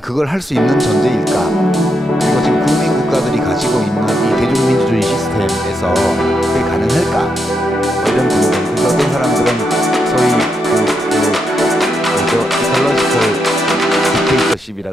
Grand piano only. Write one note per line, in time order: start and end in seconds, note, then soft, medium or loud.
0.55 2.17 E3 medium
0.55 2.18 A3 medium
0.55 2.18 D4 medium
0.55 2.19 F#4 loud
2.20 2.41 E3 medium
2.20 2.41 A3 medium
2.20 2.41 D4 medium
2.20 2.42 F#4 medium
2.43 4.05 E3 medium
2.43 4.05 A3 medium
2.43 4.06 D4 medium
2.43 4.06 F#4 loud
4.08 4.29 E3 medium
4.08 4.29 A3 medium
4.08 4.29 D4 medium
4.08 4.29 F#4 medium
4.30 5.92 E3 loud
4.30 5.93 G3 medium
4.30 5.93 B3 medium
4.30 5.94 G4 loud
5.95 6.16 E3 medium
5.95 6.16 G3 medium
5.95 6.17 B3 medium
5.95 6.17 G4 medium
6.18 7.80 E3 medium
6.18 7.80 G3 medium
6.18 7.81 B3 medium
6.18 7.81 G4 loud
8.05 9.67 E3 loud
8.05 9.68 A3 medium
8.05 9.68 D4 medium
8.05 9.69 F#4 loud
9.70 9.91 E3 medium
9.70 9.91 A3 medium
9.70 9.91 D4 medium
9.70 9.92 F#4 medium
9.93 11.55 E3 medium
9.93 11.55 A3 medium
9.93 11.56 D4 medium
9.93 11.56 F#4 loud
11.58 11.79 E3 medium
11.58 11.79 A3 medium
11.58 11.79 D4 medium
11.58 11.79 F#4 medium
11.80 12.73 E3 medium
11.80 12.73 G3 medium
11.80 12.74 B3 medium
11.80 12.74 G4 loud
12.74 13.66 E3 medium
12.74 13.67 G3 medium
12.74 13.67 B3 medium
12.74 13.68 G4 loud
13.68 14.13 E3 loud
13.68 14.14 G3 medium
13.68 14.14 B3 medium
13.68 14.15 G4 loud
14.15 14.54 E3 loud
14.15 14.54 G3 medium
14.15 14.54 B3 medium
14.15 14.54 G4 loud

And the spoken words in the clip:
그걸 할수 있는 존재일까? 음, 그리고 지금 국민 국가들이 가지고 있는 이 대중민주주의 시스템에서 그게 가능할까? 뭐 이런 등등. 그래서 네. 어떤 사람들은 소위 그, 그, 뭐죠? 이컬러지컬 딕테이터십이라